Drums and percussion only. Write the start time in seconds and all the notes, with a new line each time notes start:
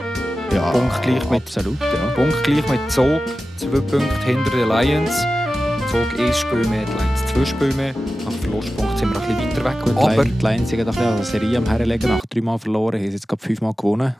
0.15 hi-hat pedal, ride
0.51 hi-hat pedal, ride
0.74 snare, ride
1.23 ride
1.59 hi-hat pedal, ride
1.95 ride
2.30 hi-hat pedal, ride
2.55 snare, ride
2.67 hi-hat pedal, ride
2.90 kick, crash
3.26 snare
3.39 hi-hat pedal, ride
3.62 ride
3.75 hi-hat pedal
3.87 snare
3.98 snare
4.10 kick, crash
4.46 hi-hat pedal, ride
4.82 hi-hat pedal, ride
5.06 snare, ride
5.54 ride
5.78 snare
5.90 hi-hat pedal, ride
6.02 snare
6.15 snare
6.27 ride
6.63 hi-hat pedal, ride
6.87 snare, ride
6.99 hi-hat pedal, ride
7.23 ride
7.35 ride
7.47 snare
7.59 snare
7.71 hi-hat pedal, ride
8.06 snare
8.18 snare
8.30 snare
8.42 kick, crash
8.66 snare
8.78 hi-hat pedal, ride
9.14 hi-hat pedal, ride
9.38 ride
9.51 ride
9.86 hi-hat pedal, ride
10.10 snare, ride
10.23 ride
10.46 ride
10.58 ride
10.94 hi-hat pedal, ride
11.17 ride
11.29 hi-hat pedal, ride
11.53 ride
11.66 ride
12.01 hi-hat pedal, ride